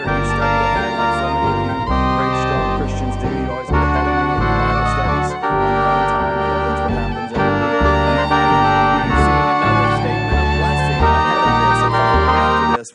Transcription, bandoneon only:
\new Staff \with { instrumentName = "Bandoneon" } { \time 4/4 \key g \minor \tempo 4 = 132 << { g''8 a''16 a''8. g''8 d''8 ees''8 f''8 g''16 f''16 | ees''2 r4. c''8 | bes'8 c''16 d''16 fis''16 d''16 c''8. d''16 ees''8 d''8 c''16 bes'16~ | bes'2. r8 a'8 |
g'8 a'16 bes'16 d''8 ees''16 c''16 bes'8. a'8. g'16 a'16~ | a'8. r2 r8. c''8 | bes'8 c''16 d''16 fis''8 g''16 ees''16 d''8. c''8. bes'16 d''16 | } \\ { <bes' d''>8. <d'' f''>4~ <d'' f''>16 <f' bes'>2 | <g' c''>2 r2 | <d' fis'>4. <fis' a'>2 r16 <d' g'>16~ | <d' g'>2. r4 |
<bes d'>2 <d' g'>8. d'4 <d' fis'>16~ | <d' fis'>4.~ <d' fis'>16 r2 r16 | <ees' g'>2 <g' bes'>8. <ees' g'>4 <fis' a'>16 | } >> }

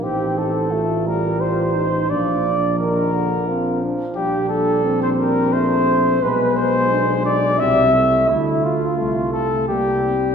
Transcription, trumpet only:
\new Staff \with { instrumentName = "Trumpet" } { \time 3/4 \key bes \major \tempo 4 = 87 g'8 a'4 bes'8 c''4 | d''4 bes'4. r8 | \key g \dorian g'8 a'8. c''16 bes'8 c''4 | b'8 c''4 d''8 e''4 |
e'8 f'4 a'8 g'4 | }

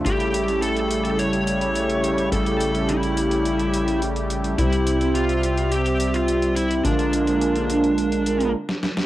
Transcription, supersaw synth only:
\new Staff \with { instrumentName = "Supersaw synth" } { \clef bass \time 4/4 \key a \phrygian \tempo 4 = 106 << { <g g'>1~ | <g g'>1~ | <g g'>1 | <f f'>2. r4 | } \\ { <cis a e'>1~ | <cis a e'>1 | <c e''>1 | <d aes bes>2. r4 | } >> }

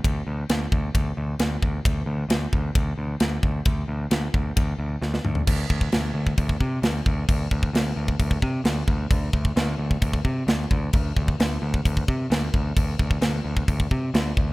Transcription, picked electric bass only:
\new Staff \with { instrumentName = "Picked electric bass" } { \clef bass \time 4/4 \key c \mixolydian \tempo 4 = 132 d,8 d,8 d,8 d,8 d,8 d,8 d,8 d,8 | d,8 d,8 d,8 d,8 d,8 d,8 d,8 d,8 | d,8 d,8 d,8 d,8 d,8 d,8 d,8 d,8 | d,8 d,8 d,8 d,8 d,8 c8 d,8 d,8 |
d,8 d,8 d,8 d,8 d,8 c8 d,8 d,8 | d,8 d,8 d,8 d,8 d,8 c8 d,8 d,8 | d,8 d,8 d,8 d,8 d,8 c8 d,8 d,8 | d,8 d,8 d,8 d,8 d,8 c8 d,8 d,8 | }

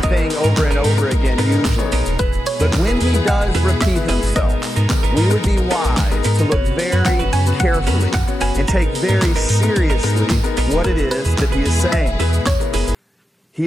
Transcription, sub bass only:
\new Staff \with { instrumentName = "Sub bass" } { \clef bass \time 4/4 \key gis \minor \tempo 4 = 111 gis,,8 r16 gis,16 r16 gis,,16 gis,8 r16 gis,,16 gis,8 gis,16 r16 ais,,16 dis,,16 | e,,8 r16 e,16 r16 e,,16 e,8 r16 e,,16 e,8 e,16 r16 fis,,16 g,,16 | gis,,8 r16 gis,16 r16 gis,,16 gis,8 gis,,16 ais,,16 r16 ais,,16 gis,,16 gis,,16 gis,8 | fis,,8 r16 fis,16 r16 fis,,16 fis,8 r16 fis,,16 fis,8 fis,16 r16 fis,,16 g,,16 |
gis,,8 r16 gis,16 r16 gis,,16 gis,8 r16 gis,,16 gis,8 gis,16 r16 ais,,16 dis,,16 | e,,8 r16 e,16 r16 e,,16 e,8 r16 e,,16 e,8 e,16 r16 fis,,16 g,,16 | }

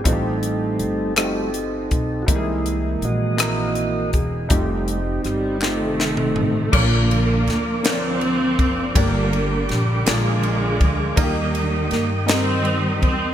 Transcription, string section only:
\new Staff \with { instrumentName = "String section" } { \clef bass \time 6/8 \key bes \major \tempo 4. = 54 << { r2. | r2. | r4 g8 a4. | bes4. c'4. |
bes4 g8 aes4. | bes4 bes8 c'4 c'8 | } \\ { r2. | r2. | r4. <c ees>4. | <d f>4. f4. |
<d g>4. <d f>4. | <ees g>4. <ees g>4. | } >> }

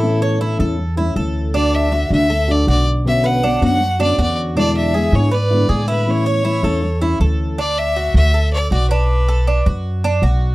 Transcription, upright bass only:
\new Staff \with { instrumentName = "Upright bass" } { \clef bass \time 4/4 \key b \minor \tempo 4 = 159 a,4. e,4. d,4~ | d,4. d,4. b,,4~ | b,,4. fis,4. e,4~ | e,4. gis,4. a,4~ |
a,4. e,4. d,4~ | d,4. d,4. b,,4~ | b,,4. fis,4. b,,4 | }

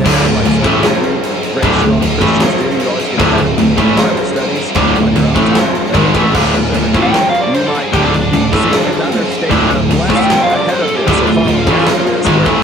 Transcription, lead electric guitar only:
\new Staff \with { instrumentName = "Lead electric guitar" } { \time 4/4 \key d \minor \tempo 4 = 152 r1 | r1 | r1 | r1 |
r4 \tuplet 3/2 { r4 g''8~ g''8 f''8 d''8 c''8 a'8 gis'8 } | \tuplet 3/2 { g'8 d'4~ } d'2~ d'8 r8 | r4 \tuplet 3/2 { r4 g''8~ g''8 f''8 d''8 c''8 a'8 g'8 } | \tuplet 3/2 { g'8 f'4~ } f'2~ f'8 r8 | }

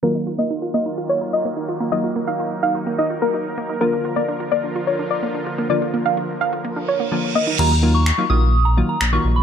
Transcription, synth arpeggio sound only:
\new Staff \with { instrumentName = "Synth arpeggio sound" } { \time 4/4 \key ees \minor \tempo 4 = 127 bes16 ees'16 f'16 bes16 ees'16 f'16 bes16 ees'16 f'16 r16 ees'16 r16 bes16 ees'16 f'16 bes16 | ees'16 f'16 bes16 ees'16 f'16 r16 ees'16 f'16 bes16 ees'16 f'16 bes16 ees'16 r16 bes16 ees'16 | bes16 d'16 f'16 bes16 d'16 f'16 bes16 d'16 f'16 r16 d'16 r16 bes16 d'16 f'16 bes16 | d'16 f'16 bes16 d'16 f'16 r16 d'16 f'16 bes16 d'16 f'16 bes16 d'16 r16 bes16 ees'16 |
r1 | }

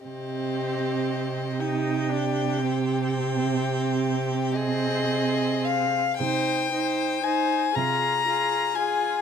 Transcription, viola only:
\new Staff \with { instrumentName = "Viola" } { \time 6/8 \key c \minor \tempo 4. = 39 c'4. ees'8 d'8 c'8~ | c'4. c'4. | ees'8 ees'8 ees'8 f'8 f'8 f'8 | }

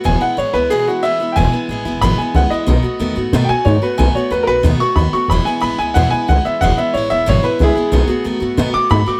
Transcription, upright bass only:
\new Staff \with { instrumentName = "Upright bass" } { \clef bass \time 4/4 \key e \major \tempo 4 = 183 e,,8 r8 a,,8 cis,8 r2 | e,,8 r8 a,,8 e,,8 gis,,8 r8 cis,8 r8 | b,,8 r8 e,8 gis,8 b,8 r8 gis,8 r8 | b,,8 r8 e,8 b,,8 dis,8 r8 dis,8 r8 |
e,,8 r8 a,,8 cis,8 e,8 r8 cis,8 r8 | e,,8 r8 a,,8 e,,8 gis,,8 r8 cis,8 r8 | b,,8 r8 e,8 gis,8 b,8 r8 gis,8 r8 | }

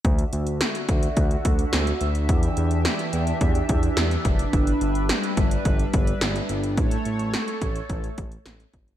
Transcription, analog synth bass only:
\new Staff \with { instrumentName = "Analog synth bass" } { \clef bass \time 4/4 \key d \major \tempo 4 = 107 d,8 d,8. r16 d,8 d,8 d,8 d,8 d,8 | e,8 e,8. r16 e,8 e,8 e,8 e,8 fis,,8 | g,,8 g,,8. r16 g,,8 g,,8 g,,8 g,,8 g,,8 | a,,8 a,,8. r16 a,,8 a,,8 a,,8 a,,8 g,,8 | }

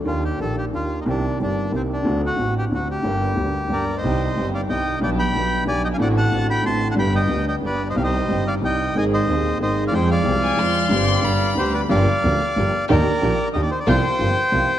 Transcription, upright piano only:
\new Staff \with { instrumentName = "Upright piano" } { \clef bass \time 3/4 \key g \minor \tempo 4 = 183 <ees, ees bes d' g'>4 <bes,, bes, ees bes d' g'>4 <ees, ees bes d' g'>4 | <c, c ees bes c' g'>4 <g,, g, ees bes c' g'>4 <c, c ees bes c' g'>4 | <d, d a c' fis'>4 <a,, a, d a c' fis'>4 <d, d a c' fis'>4 | <g,, g, d g bes g'>4 <d, d g bes g'>4 <g,, g, d g bes g'>4 |
\key c \minor <c, c ees g c' g'>4 <g,, g, ees g c' g'>4 <c, c ees g c' g'>4 | <b,, b, d g b g'>4 <b,, b, d g b g'>4 <b,, b, d g b g'>4 | <a,, a, d a c' fis'>4 <a,, a, d a c' fis'>4 <a,, a, d a c' fis'>4 | <g,, g, d g b g'>4 <d, d g b g'>4 <g,, g, d g b g'>4 |
<c, c ees g c' g'>4 <g,, g, ees g c' g'>4 <c, c ees g c' g'>4 | <aes,, aes, ees bes c' aes'>4 <ees,, ees, ees bes c' aes'>4 <aes,, aes, ees bes c' aes'>4 | <f, f aes c' aes'>4 <c, c f aes c' aes'>4 <f, f aes c' aes'>4 | <g,, g, d g c' g'>4 <g,, g, d g b>4 <d, d g b g'>4 |
\key g \minor <g,, g, f bes d' g'>8 r8 <d, d f bes d' g'>8 r8 <g,, g, f bes d' g'>8 r8 | <ees, ees bes d' g'>8 r8 <bes,, bes, ees bes d' g'>8 r8 <ees, ees bes d' g'>8 r8 | <c, c f bes c' g'>8 r8 <g,, g, f bes c' g'>8 r8 <c, c f bes c' g'>8 r8 | }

